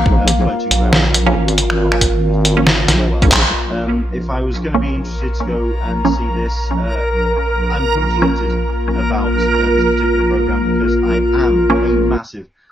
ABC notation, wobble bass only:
X:1
M:4/4
L:1/8
Q:"Swing 16ths" 1/4=138
K:Bbm
V:1 name="Wobble bass" clef=bass
B,,,2 z B,,,3 A,,,2- | A,,, A,,,4 B,,,2 B,,, | B,,,8- | B,,,8- |
B,,,8- | B,,,8 | B,,,8 |]